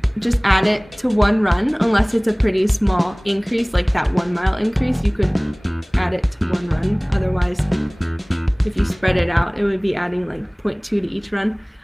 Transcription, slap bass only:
X:1
M:4/4
L:1/16
Q:"Swing 16ths" 1/4=102
K:Em
V:1 name="Slap bass" clef=bass
z16 | z16 | E,,,2 z G,,, D,, z E,, z E,, z2 E,, z E,,, F,,, =F,,, | E,,,2 z G,,, D,, z E,, z E,, z2 E,, z E,,, z =F,,, |]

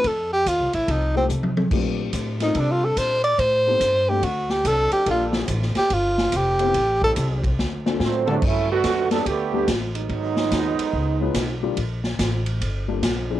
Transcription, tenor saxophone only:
X:1
M:4/4
L:1/8
Q:"Swing" 1/4=143
K:Dphr
V:1 name="Tenor saxophone"
A G F =E _E C z2 | z3 E (3D F A c d | c3 G ^F G A G | F z2 G F2 G2- |
G A z6 | z8 | z8 | z8 |]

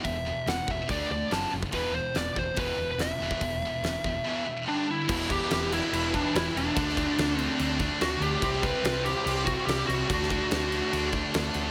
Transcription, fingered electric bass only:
X:1
M:4/4
L:1/8
Q:1/4=144
K:Em
V:1 name="Fingered electric bass" clef=bass
E,,,2 E,,, E,,, D,, D,, F,,, F,,, | E,,,2 E,,, E,,, E,,, E,,, E,,, E,,, | E,,,2 E,,, E,,, z4 | E,,,2 E,,,2 E,,,2 E,,, E,,, |
D,,2 D,,2 D,,2 D,, D,, | C,,2 C,,2 C,,2 C,, C,, | D,,2 D,,2 D,,2 D,, D,, |]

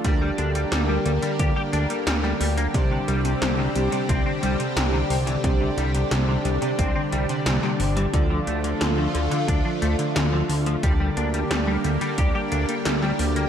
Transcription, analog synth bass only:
X:1
M:4/4
L:1/8
Q:1/4=89
K:Cmix
V:1 name="Analog synth bass" clef=bass
D,, D,, D,, D,, D,, D,, D,, D,, | C,, C,, C,, C,, C,, C,, C,, C,, | C,, C,, C,, C,, C,, C,, C,, G,,, | D,, D,, D,, D,, D,, D,, D,, D,, |
D,, D,, D,, D,, D,, D,, D,, D,, |]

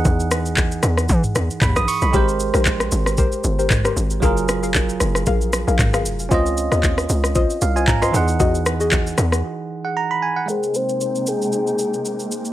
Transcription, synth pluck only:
X:1
M:4/4
L:1/16
Q:"Swing 16ths" 1/4=115
K:Ab
V:1 name="Synth pluck"
z16 | [GBc] z2 [GBc] z4 [GBc]3 [GBc] z [GBc] z2 | [ABf] z2 [ABf] z4 [ABf]3 [ABf] z [ABf] z2 | [Fce] z2 [Fce] z4 [Fce]3 [Fce] z [Fce] z2 |
[^F^G^d] z2 [FGd] z12 | z16 |]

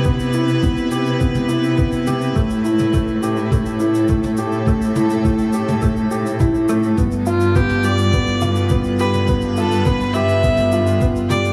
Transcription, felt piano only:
X:1
M:4/4
L:1/8
Q:1/4=104
K:Am
V:1 name="Felt piano"
B, E B, G B, E B, G | A, E A, G A, E A, G | A, E A, G A, G E A, | B, F B, G B, F B, G |
B, F B, G B, F B, G |]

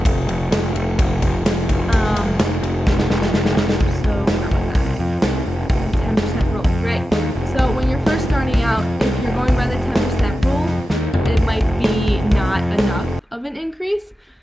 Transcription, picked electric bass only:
X:1
M:4/4
L:1/8
Q:1/4=127
K:Cm
V:1 name="Picked electric bass" clef=bass
F,,, F,,, F,,, F,,, F,,, F,,, F,,, F,,, | F,,, F,,, F,,, F,,, F,,, F,,, F,,, F,,, | F,,, F,,, F,,, F,,, C,, F,, C,, F,,, | F,,, F,,, F,,,2 F,,2 E,, F,,, |
F,,, F,,, F,,, F,,, C,, F,, C,, F,,, | F,,, F,,, F,,,2 F,,2 E,, F,,, | F,,, F,,, F,,, F,,, C,, F,, C,, F,,, |]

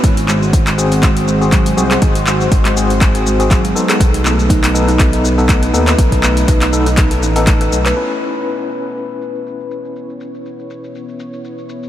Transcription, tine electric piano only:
X:1
M:4/4
L:1/16
Q:"Swing 16ths" 1/4=121
K:C#m
V:1 name="Tine electric piano"
z6 [^B,FG]4- [B,FG] [B,FG]2 z [B,FG] z | z6 [^B,FG] z2 [B,FG]2 [B,FG]3 [=B,DA]2- | [B,DA]6 [B,DA]4- [B,DA] [B,DA]2 z [B,DA] z | z6 [B,DA] z2 [B,DA]2 [B,DA] z [B,DA]2 z |
[CEB]16- | [CEB]16 |]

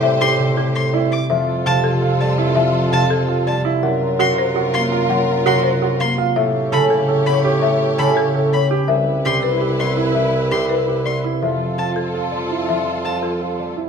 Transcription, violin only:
X:1
M:7/8
L:1/8
Q:1/4=166
K:Aphr
V:1 name="Violin"
z c' z2 c' z d' | [K:Flyd] z2 a z2 a z | z2 a z2 a z | z2 c' z2 c' z |
z2 c' z2 c' z | z2 b z2 b z | z2 b z2 b z | z2 c' z2 c' z |
z2 c' z2 c' z | z2 a z4 | z2 a z4 |]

